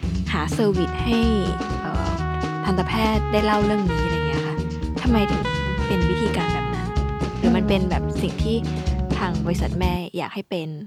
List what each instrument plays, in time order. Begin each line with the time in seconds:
0.03 fingered electric bass F#2, clean electric guitar E3, kick, snare, open hi-hat, high conga, shekere
0.14 clean electric guitar F#3, kick, shekere
0.26 fingered electric bass D#2, closed hi-hat, shekere
0.40 clean electric guitar D#3
0.49 clean electric guitar C#3, fingered electric bass D#3, snare, closed hi-hat, shekere
0.63 shekere
0.73 fingered electric bass D#2, clean electric guitar D#3, trumpet F#4, closed hi-hat, high conga, shekere
0.87 shekere
0.98 fingered electric bass A#1, clean electric guitar D#3, kick, closed hi-hat, shekere
1.11 trumpet F#4, snare
1.22 fingered electric bass C#2, clean electric guitar F#3, kick, snare, closed hi-hat, shekere
1.45 clean electric guitar E3, kick, closed hi-hat, high conga, shekere
1.58 clean electric guitar G#3, snare, shekere
1.69 fingered electric bass B1, snare, closed hi-hat, high conga, shekere
1.83 clean electric guitar F#3
1.94 fingered electric bass F#2, trumpet E4, kick, open hi-hat, high conga, shekere
2.05 clean electric guitar E3, kick, snare, shekere
2.17 fingered electric bass D#2, clean electric guitar D#3, trumpet F#4, closed hi-hat, shekere
2.41 fingered electric bass D#3, snare, closed hi-hat, shekere
2.54 shekere
2.65 fingered electric bass D#2, closed hi-hat, high conga, shekere
2.77 clean electric guitar C#3, shekere
2.89 fingered electric bass A#1, clean electric guitar D#3, trumpet F#4, closed hi-hat, shekere
3.03 kick, snare, closed hi-hat
3.13 fingered electric bass C#2, clean electric guitar C#3, trumpet G#4, kick, closed hi-hat, shekere
3.37 kick, closed hi-hat, high conga, shekere
3.50 snare, closed hi-hat, shekere
3.60 fingered electric bass B1, clean electric guitar C#3, closed hi-hat, high conga, shekere
3.64 snare
3.77 snare
3.85 fingered electric bass A#1, clean electric guitar E3, trumpet A#4, kick, open hi-hat, high conga, shekere
3.97 clean electric guitar F#3, kick, shekere
4.09 fingered electric bass D#2, closed hi-hat, shekere
4.23 clean electric guitar D#3
4.33 clean electric guitar C#3, fingered electric bass D#3, snare, closed hi-hat, shekere
4.45 shekere
4.57 fingered electric bass D#2, clean electric guitar D#3, closed hi-hat, high conga, shekere
4.70 shekere
4.81 fingered electric bass D#2, clean electric guitar D#3, kick, closed hi-hat, shekere
4.95 snare, high conga
5.05 fingered electric bass C#2, clean electric guitar F#3, trumpet G#4, kick, closed hi-hat, high conga, low conga, shekere
5.19 kick
5.29 fingered electric bass C#2, clean electric guitar E3, snare, closed hi-hat, high conga, shekere
5.41 fingered electric bass B1, trumpet B4, muted clean electric guitar stroke, closed hi-hat
5.53 fingered electric bass C#2, closed hi-hat, high conga, shekere
5.66 clean electric guitar F#3, high conga
5.77 trumpet A#4, kick, snare, open hi-hat, low conga, shekere
5.89 clean electric guitar E3, closed hi-hat, low conga
6.01 fingered electric bass D#2, clean electric guitar D#3, kick, closed hi-hat, shekere
6.24 fingered electric bass D#2, snare, closed hi-hat, high conga, shekere
6.38 trumpet G#4, snare, high conga
6.48 fingered electric bass A#1, closed hi-hat, shekere
6.61 clean electric guitar C#3
6.72 clean electric guitar D#3, trumpet F#4, open hi-hat, shekere
6.85 trumpet G#4, closed hi-hat
6.96 fingered electric bass C#2, clean electric guitar C#3, kick, closed hi-hat, high conga, low conga, shekere
7.09 kick
7.20 fingered electric bass C#2, snare, closed hi-hat, high conga, shekere
7.33 fingered electric bass B1, snare
7.44 fingered electric bass C#2, clean electric guitar C#3, trombone section B3, snare, closed hi-hat, high conga, shekere
7.56 trombone section G#3, high conga
7.68 clean electric guitar E3, kick, open hi-hat, low conga, shekere
7.80 clean electric guitar F#3, closed hi-hat
7.90 fingered electric bass D#2, trombone section G#3, kick, closed hi-hat, high conga, shekere
8.04 clean electric guitar D#3
8.15 fingered electric bass D#2, clean electric guitar C#3, snare, closed hi-hat, high conga, shekere
8.27 trombone section F#3, snare, closed hi-hat, high conga
8.38 fingered electric bass D#2, clean electric guitar D#3, trombone section G#3, kick, closed hi-hat, shekere
8.52 trombone section F#3
8.62 clean electric guitar D#3, snare, closed hi-hat, shekere
8.76 snare, closed hi-hat
8.86 fingered electric bass C#2, clean electric guitar F#3, kick, closed hi-hat, high conga, low conga, shekere
8.99 kick
9.09 fingered electric bass C#2, clean electric guitar E3, snare, closed hi-hat, high conga, shekere
9.21 fingered electric bass B1, clean electric guitar G#3, closed hi-hat
9.34 fingered electric bass C#2, closed hi-hat, high conga, shekere
9.46 clean electric guitar F#3, high conga
9.58 kick, open hi-hat, low conga, shekere
9.70 clean electric guitar E3, closed hi-hat, low conga
9.81 fingered electric bass D#2, muted clean electric guitar stroke, kick, closed hi-hat, high conga, shekere